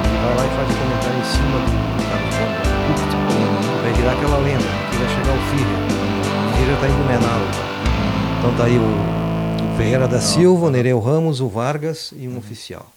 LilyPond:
<<
  \new Staff \with { instrumentName = "Tonewheel organ" } { \time 4/4 \key a \minor \tempo 4 = 92 e'8 c'2 r8 e''16 d''16 c''16 a'16 | g'16 e'16 dis'16 d'16 a16 g16 <e g>4 r8 <fis'' g''>16 e''16 d''16 a'16 | g'16 e'16 d'16 a16 g8 fis16 r2 r16 | r1 | }
  \new Staff \with { instrumentName = "Tonewheel organ" } { \clef bass \time 4/4 \key a \minor <e a c'>8 r2. r8 | <d g b>4. r2 r8 | r4. <d g b>4. r4 | r1 | }
  \new Staff \with { instrumentName = "Overdriven electric guitar" } { \clef bass \time 4/4 \key a \minor <a, e a c' e'>4 <a, e a c' e'>8 <a, e a c' e'>8 <a, e a c' e'>4 <a, e a c' e'>8 <a, e a c' e'>8 | <g, d g b d'>4 <g, d g b d'>8 <g, d g b d'>8 <g, d g b d'>4 <g, d g b d'>8 <g, d g b d'>8 | <g, d g b d'>4 <g, d g b d'>8 <g, d g b d'>8 <g, d g b d'>4 <g, d g b d'>8 <g, d g b d'>8 | <a, e a c' e' a'>1 | }
  \new Staff \with { instrumentName = "Picked electric bass" } { \clef bass \time 4/4 \key a \minor a,,2 a,,8 a,,4. | g,,8 d,8 r4 d,8 g,,4 g,,8 | g,,2 g,,8 g,,4. | a,,1 | }
  \new DrumStaff \with { instrumentName = "Drums" } \drummode { \time 4/4 <hh bd>8 hh8 <hh sn>8 hh8 <hh bd>8 <hh bd>8 <hh sn>8 hh8 | <hh bd>8 hh8 <hh sn>8 hh8 <hh bd>8 <hh bd>8 <hh sn>8 hh8 | <hh bd>8 hh8 <hh sn>8 hh8 <hh bd>8 <hh bd>8 <hh sn>8 hh8 | <bd rb>4 r4 r4 r4 | }
>>